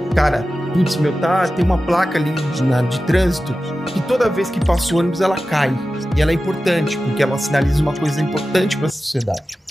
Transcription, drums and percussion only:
0.11 kick medium
0.86 cross-stick medium
1.61 kick loud
2.37 cross-stick medium
3.11 kick loud
3.87 cross-stick medium
4.62 kick loud
5.37 cross-stick medium
6.12 kick loud
6.87 cross-stick medium
7.62 kick loud
8.37 cross-stick medium

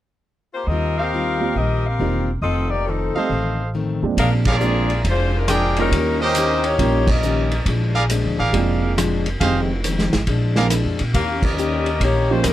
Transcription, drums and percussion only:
4.17 kick soft
4.17 ride medium
4.45 kick medium
4.45 crash medium
4.61 hi-hat pedal medium
4.90 ride soft
5.05 kick soft
5.05 ride medium
5.48 cross-stick medium
5.48 hi-hat pedal medium
5.48 ride medium
5.77 ride soft
5.92 kick soft
5.92 ride medium
6.35 hi-hat pedal medium
6.35 ride medium
6.64 ride soft
6.79 kick soft
6.79 ride medium
7.07 kick medium
7.07 crash medium
7.23 hi-hat pedal soft
7.51 ride soft
7.66 kick soft
7.66 ride medium
8.10 hi-hat pedal soft
8.10 ride medium
8.53 kick soft
8.53 ride medium
8.98 cross-stick medium
8.98 hi-hat pedal medium
8.98 ride medium
9.26 ride soft
9.40 kick soft
9.40 ride medium
9.84 hi-hat pedal medium
9.84 ride medium
9.99 snare soft
10.13 snare soft
10.13 ride soft
10.27 kick soft
10.27 ride medium
10.56 snare soft
10.70 cross-stick medium
10.70 hi-hat pedal medium
10.70 ride medium
10.99 ride soft
11.14 kick soft
11.14 ride medium
11.42 kick medium
11.42 crash medium
11.58 hi-hat pedal medium
11.86 ride soft
12.01 kick soft
12.01 ride medium
12.44 cross-stick medium
12.44 hi-hat pedal medium
12.44 ride medium

